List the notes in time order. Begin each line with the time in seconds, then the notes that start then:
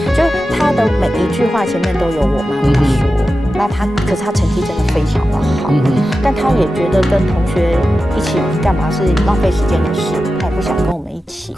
Already playing: G#3 B3 G#4
0.06 G#1 C#4 C#5, kick, cabasa
0.24 cabasa
0.34 F#4
0.49 B1, cabasa
0.60 G#3 C#5, finger snap, low conga, cabasa
0.76 G#1, cabasa
0.87 G#4 B4, kick
1.04 cabasa
1.13 D#2 D#3 A#4, cabasa
1.30 low conga, cabasa
1.40 G#4
1.58 cabasa
1.67 C#4, cabasa
1.83 finger snap, kick, cabasa
1.94 F#4 G#4, low conga
2.11 cabasa
2.21 G#1 G#3, cabasa
2.38 cabasa
2.48 G#4
2.64 B1, low conga, cabasa
2.74 D#3, finger snap, cabasa
2.91 G#1, cabasa
3.01 G#4, kick
3.18 cabasa
3.28 C#4, kick, low conga, cabasa
3.44 B1, cabasa
3.55 F#4
3.71 kick, cabasa
3.81 G#3, cabasa
3.98 G#1, finger snap, low conga, cabasa
4.08 G#4
4.25 cabasa
4.35 G#1 D#3 G#3 F#4 A#4, kick, crash, cabasa
4.51 darbuka tek, low conga, cabasa
4.62 G#4
4.78 B1, cabasa
4.89 D#3, finger snap, cabasa
5.04 G#1, cabasa
5.15 G#4, kick, darbuka tek, low conga
5.29 G#3 C#4 F#4, cabasa
5.42 D#2 C#4, cabasa
5.58 darbuka tek, cabasa
5.69 F#4
5.85 darbuka tek, low conga, cabasa
5.96 G#3, cabasa
6.12 finger snap, kick, cabasa
6.23 G#4
6.37 G#3 C#4, darbuka tek, cabasa
6.41 F#4
6.49 G#1 D#3, low conga, cabasa
6.65 darbuka tek, cabasa
6.76 G#4
6.92 B1, cabasa
7.03 C#4, finger snap, cabasa
7.19 G#1, low conga, cabasa
7.29 F#4, kick, darbuka ka, darbuka tek
7.45 G#3 C#4 F#4, cabasa
7.56 G#3, kick, cabasa
7.72 B1 G#3 C#4 F#4, darbuka tek, cabasa
7.83 G#2 G#4, darbuka dum, low conga
7.99 G#3 C#4 A#4, kick, darbuka ka, darbuka tek, darbuka dum, cabasa
8.10 D#3, cabasa
8.26 G#3 C#4 D#4, finger snap, cabasa
8.36 G#3 C#4 F#4 G#4, darbuka tek
8.53 low conga, cabasa
8.63 G#1 C#4, kick, cabasa
8.79 darbuka tek, cabasa
8.90 F#4
9.07 B1, cabasa
9.17 G#3, finger snap, low conga, cabasa
9.33 G#1, cabasa
9.43 G#4, kick, darbuka tek
9.59 G#3 C#4 F#4, cabasa
9.70 D#2 D#3, cabasa
9.85 darbuka tek, low conga, cabasa
9.98 G#4
10.13 darbuka tek, cabasa
10.24 C#4, cabasa
10.40 finger snap, kick, cabasa
10.51 F#4, low conga
10.66 G#3 C#4 F#4, darbuka tek, cabasa
10.77 G#1 G#3, cabasa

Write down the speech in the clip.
就是他的每一句话前面都有我妈妈说。那他可是他成绩真的非常的好，嗯、但他也觉得跟同学一起干嘛是浪费时间的事，他也不想跟我们一起。